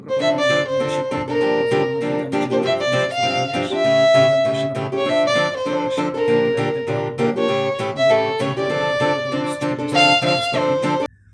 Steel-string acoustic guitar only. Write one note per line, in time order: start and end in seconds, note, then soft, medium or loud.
0.19 0.38 D3 soft
0.19 0.38 F3 soft
0.19 0.38 C4 soft
0.19 0.38 D4 medium
0.19 0.39 A4 medium
0.49 0.59 D3 medium
0.49 0.60 F3 medium
0.49 0.60 C4 medium
0.49 0.60 D4 medium
0.49 0.60 A4 medium
0.80 0.99 D3 medium
0.80 0.99 F3 medium
0.80 0.99 C4 medium
0.80 0.99 D4 medium
0.80 0.99 A4 medium
1.11 1.21 D3 medium
1.11 1.21 F3 medium
1.11 1.21 C4 medium
1.11 1.21 D4 medium
1.11 1.21 A4 medium
1.28 1.40 C4 soft
1.28 1.40 D4 soft
1.28 1.40 A4 medium
1.41 1.60 G2 medium
1.41 1.60 D3 medium
1.41 1.60 F3 medium
1.41 1.60 A#3 medium
1.41 1.60 D4 medium
1.41 1.60 G4 medium
1.71 1.81 G2 medium
1.71 1.81 D3 medium
1.71 1.81 F3 medium
1.71 1.82 A#3 medium
1.71 1.82 D4 medium
1.71 1.82 G4 medium
2.01 2.20 G2 medium
2.01 2.20 D3 medium
2.01 2.21 F3 medium
2.01 2.21 A#3 medium
2.01 2.21 D4 medium
2.01 2.21 G4 medium
2.32 2.42 G2 medium
2.32 2.42 D3 medium
2.32 2.42 F3 medium
2.32 2.43 A#3 medium
2.32 2.43 D4 medium
2.32 2.43 G4 medium
2.50 2.62 F3 soft
2.50 2.62 A#3 soft
2.50 2.62 D4 soft
2.50 2.62 G4 medium
2.62 2.81 G2 medium
2.62 2.81 C3 soft
2.62 2.82 F3 medium
2.62 2.82 C4 medium
2.62 2.82 D4 medium
2.62 2.82 G4 medium
2.92 3.03 G2 medium
2.92 3.03 C3 medium
2.92 3.03 F3 medium
2.92 3.03 C4 medium
2.92 3.03 D4 medium
2.92 3.03 G4 medium
3.22 3.42 G2 medium
3.22 3.42 C3 medium
3.22 3.42 F3 medium
3.22 3.42 C4 medium
3.22 3.42 D4 medium
3.22 3.42 G4 medium
3.53 3.64 G2 medium
3.53 3.64 C3 medium
3.53 3.64 F3 medium
3.53 3.64 C4 medium
3.53 3.64 D4 medium
3.53 3.64 G4 medium
3.70 3.84 F3 soft
3.70 3.83 C4 soft
3.70 3.83 D4 soft
3.70 3.83 G4 medium
3.84 4.03 A2 medium
3.84 4.03 C#3 medium
3.84 4.03 E3 medium
3.84 4.03 A3 medium
3.84 4.03 C#4 medium
3.84 4.03 G4 medium
4.14 4.24 A2 medium
4.14 4.24 C#3 medium
4.14 4.25 E3 medium
4.14 4.25 A3 medium
4.14 4.25 C#4 medium
4.14 4.25 G4 medium
4.45 4.64 A2 medium
4.45 4.64 C#3 medium
4.45 4.64 E3 medium
4.45 4.64 A3 medium
4.45 4.64 C#4 medium
4.45 4.64 G4 medium
4.75 4.85 A2 medium
4.75 4.85 C#3 medium
4.75 4.85 E3 medium
4.75 4.86 A3 medium
4.75 4.86 C#4 medium
4.75 4.86 G4 medium
4.92 5.05 E3 soft
4.92 5.05 A3 soft
4.92 5.05 C#4 soft
4.92 5.04 G4 soft
5.05 5.24 D3 medium
5.05 5.24 F3 medium
5.05 5.25 C4 medium
5.05 5.25 D4 medium
5.05 5.25 A4 medium
5.34 5.45 D3 medium
5.34 5.46 F3 medium
5.34 5.46 C4 medium
5.34 5.46 D4 medium
5.34 5.46 A4 medium
5.65 5.85 D3 medium
5.65 5.85 F3 medium
5.65 5.85 C4 medium
5.65 5.85 D4 medium
5.65 5.85 A4 medium
5.97 6.07 D3 medium
5.97 6.07 F3 medium
5.97 6.07 C4 medium
5.97 6.07 D4 medium
5.97 6.07 A4 medium
6.14 6.27 C4 soft
6.14 6.27 D4 soft
6.14 6.26 A4 soft
6.27 6.46 A#2 medium
6.27 6.46 D3 medium
6.27 6.46 F3 medium
6.27 6.46 A#3 medium
6.27 6.47 D4 medium
6.27 6.47 G4 medium
6.57 6.68 A#2 medium
6.57 6.68 D3 medium
6.57 6.68 F3 medium
6.57 6.68 A#3 medium
6.57 6.68 D4 medium
6.57 6.68 G4 medium
6.87 7.06 A#2 medium
6.87 7.07 D3 medium
6.87 7.07 F3 medium
6.87 7.07 A#3 medium
6.87 7.07 D4 medium
6.87 7.07 G4 medium
7.18 7.28 A#2 medium
7.18 7.28 D3 medium
7.18 7.29 F3 medium
7.18 7.29 A#3 medium
7.18 7.29 D4 medium
7.18 7.29 G4 medium
7.36 7.48 F3 soft
7.36 7.48 A#3 soft
7.36 7.48 D4 soft
7.36 7.48 G4 medium
7.48 7.67 A2 medium
7.48 7.67 C#3 medium
7.48 7.67 E3 medium
7.48 7.68 A3 medium
7.48 7.68 C#4 medium
7.48 7.68 G4 medium
7.79 7.89 A2 medium
7.79 7.89 C#3 medium
7.79 7.89 E3 medium
7.79 7.89 A3 medium
7.79 7.89 C#4 medium
7.79 7.90 G4 medium
8.09 8.28 A2 soft
8.09 8.28 C#3 medium
8.09 8.28 E3 medium
8.09 8.28 A3 medium
8.09 8.29 C#4 medium
8.09 8.29 G4 medium
8.39 8.50 A2 medium
8.39 8.50 C#3 medium
8.39 8.50 E3 medium
8.39 8.50 A3 medium
8.39 8.50 C#4 medium
8.39 8.50 G4 medium
8.57 8.69 E3 soft
8.57 8.69 A3 medium
8.57 8.69 C#4 soft
8.57 8.69 G4 medium
8.69 8.89 D3 medium
8.69 8.89 F3 medium
8.69 8.89 C4 medium
8.69 8.89 D4 medium
8.69 8.89 A4 medium
9.00 9.11 D3 medium
9.00 9.11 F3 medium
9.00 9.11 C4 medium
9.00 9.11 D4 medium
9.00 9.11 A4 medium
9.31 9.50 D3 medium
9.31 9.50 F3 medium
9.31 9.51 C4 medium
9.31 9.51 D4 medium
9.31 9.50 A4 medium
9.61 9.71 D3 medium
9.61 9.72 F3 medium
9.61 9.72 C4 medium
9.61 9.72 D4 medium
9.61 9.72 A4 medium
9.78 9.91 C4 soft
9.78 9.91 D4 soft
9.78 9.91 A4 medium
9.92 10.11 D3 medium
9.92 10.11 F3 medium
9.92 10.11 C4 medium
9.92 10.11 D4 medium
9.92 10.11 A4 medium
10.22 10.32 D3 medium
10.22 10.32 F3 medium
10.22 10.32 C4 medium
10.22 10.32 D4 medium
10.22 10.33 A4 medium
10.53 10.72 D3 medium
10.53 10.72 F3 medium
10.53 10.72 C4 medium
10.53 10.72 D4 medium
10.53 10.72 A4 medium
10.82 10.93 D3 medium
10.82 10.93 F3 medium
10.82 10.93 C4 medium
10.82 10.93 D4 medium
10.82 10.93 A4 medium
11.00 11.06 C4 soft
11.00 11.06 D4 medium
11.00 11.06 A4 medium